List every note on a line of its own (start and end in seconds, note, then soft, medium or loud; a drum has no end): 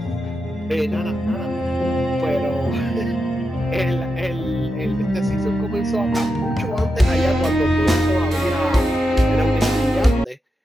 0.04 3.49 F2 medium
0.04 3.48 F2 soft
0.04 5.22 C3 medium
0.04 3.49 G#3 medium
0.04 3.48 F4 medium
0.04 3.49 C5 medium
0.49 1.37 G#3 medium
0.92 1.76 F3 soft
0.92 1.76 G#3 soft
0.92 1.76 C4 soft
1.36 2.68 C4 medium
1.80 2.64 F3 soft
1.80 2.64 G#3 soft
1.80 2.64 C4 soft
2.66 3.50 F3 soft
2.66 3.50 G#3 soft
2.66 3.52 A#3 medium
2.66 3.50 C4 soft
3.52 5.23 C2 soft
3.52 5.25 C2 medium
3.52 6.97 G3 medium
3.52 4.35 C4 medium
3.52 6.97 D#4 medium
3.52 5.25 G4 medium
4.39 5.23 D#3 soft
4.39 5.23 G3 soft
4.39 5.23 C4 soft
4.83 5.05 G#3 medium
5.04 5.69 G3 medium
5.26 6.98 D#2 medium
5.26 6.96 D#2 soft
5.26 6.98 A#2 medium
5.26 6.98 A#4 medium
5.71 6.53 A#3 medium
6.12 6.97 D#3 soft
6.12 6.97 G3 soft
6.12 6.97 A#3 soft
6.12 6.40 A#5 medium
6.12 snare soft
6.35 high tom soft
6.42 6.69 G5 soft
6.57 mid tom medium
6.71 6.98 D#5 soft
6.78 floor tom medium
6.98 7.61 F1 medium
6.98 10.00 F3 medium
6.98 7.47 C4 loud
6.98 9.99 D#4 medium
6.98 10.24 F4 medium
6.98 10.01 G#4 medium
6.98 10.01 C5 medium
6.98 10.01 G#5 medium
6.98 kick loud
6.98 crash loud
7.44 8.31 D#4 loud
7.44 hi-hat pedal medium
7.44 open hi-hat medium
7.64 7.85 F1 medium
7.86 9.13 F1 medium
7.86 8.71 F4 soft
7.86 8.71 G#4 soft
7.86 8.71 C5 soft
7.86 snare loud
7.86 hi-hat pedal medium
7.86 open hi-hat medium
8.31 8.78 C#4 medium
8.31 hi-hat pedal medium
8.31 open hi-hat medium
8.73 9.58 C4 soft
8.73 9.62 C4 loud
8.73 9.58 F4 soft
8.73 9.58 G#4 soft
8.73 kick medium
8.73 hi-hat pedal medium
8.73 open hi-hat medium
9.17 10.04 G#1 medium
9.17 kick medium
9.17 hi-hat pedal medium
9.17 open hi-hat medium
9.61 10.03 C4 soft
9.61 10.09 C4 medium
9.61 10.03 F4 soft
9.61 10.03 G#4 medium
9.61 snare loud
9.61 hi-hat pedal medium
9.61 open hi-hat medium
10.04 10.24 A#1 medium
10.04 10.24 A#3 medium
10.04 10.24 C#4 loud
10.04 10.24 A#4 medium
10.04 10.24 C#5 medium
10.04 10.24 A#5 medium
10.04 kick loud
10.04 hi-hat pedal medium
10.04 open hi-hat medium